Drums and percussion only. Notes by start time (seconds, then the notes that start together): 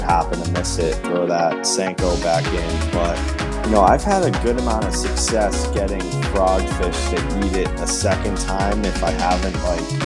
0.09 kick, shaker
0.21 closed hi-hat, shaker
0.33 open hi-hat, shaker
0.45 closed hi-hat, shaker
0.57 kick, clap, shaker
0.69 closed hi-hat, shaker
0.80 open hi-hat, shaker
0.92 closed hi-hat, shaker
1.98 kick, crash, shaker
2.10 closed hi-hat, shaker
2.22 open hi-hat, shaker
2.34 closed hi-hat, shaker
2.46 kick, clap, shaker
2.58 closed hi-hat, shaker
2.69 open hi-hat, shaker
2.81 closed hi-hat, shaker
2.93 kick, shaker
3.05 closed hi-hat, shaker
3.16 clap, open hi-hat, shaker
3.28 closed hi-hat, shaker
3.40 kick, clap, shaker
3.52 closed hi-hat, shaker
3.64 open hi-hat, shaker
3.76 closed hi-hat, shaker
3.87 kick, shaker
3.99 closed hi-hat, shaker
4.11 open hi-hat, shaker
4.23 closed hi-hat, shaker
4.35 kick, clap, shaker
4.47 closed hi-hat, shaker
4.58 open hi-hat, shaker
4.70 closed hi-hat, shaker
4.82 kick, shaker
4.94 closed hi-hat, shaker
5.05 clap, open hi-hat, shaker
5.17 closed hi-hat, shaker
5.29 kick, clap, shaker
5.41 closed hi-hat, shaker
5.53 open hi-hat, shaker
5.64 closed hi-hat, shaker
5.76 kick, shaker
5.88 closed hi-hat, shaker
6.00 open hi-hat, shaker
6.12 closed hi-hat, shaker
6.24 kick, clap, shaker
6.36 closed hi-hat, shaker
6.47 open hi-hat, shaker
6.59 closed hi-hat, shaker
6.71 kick, shaker
6.83 closed hi-hat, shaker
6.94 clap, open hi-hat, shaker
7.06 closed hi-hat, shaker
7.18 kick, clap, shaker
7.30 closed hi-hat, shaker
7.42 open hi-hat, shaker
7.54 closed hi-hat, shaker
7.65 kick, shaker
7.77 closed hi-hat, shaker
7.89 open hi-hat, shaker
8.01 closed hi-hat, shaker
8.13 kick, clap, shaker
8.25 closed hi-hat, shaker
8.36 open hi-hat, shaker
8.48 closed hi-hat, shaker
8.60 kick, snare, shaker
8.72 snare, closed hi-hat, shaker
8.84 snare, open hi-hat, shaker
8.95 snare, closed hi-hat, shaker
9.07 kick, snare, shaker
9.19 snare, closed hi-hat, shaker
9.31 snare, open hi-hat, shaker
9.43 snare, closed hi-hat, shaker
9.54 kick, crash
9.66 closed hi-hat, shaker
9.78 open hi-hat, shaker
9.90 closed hi-hat, shaker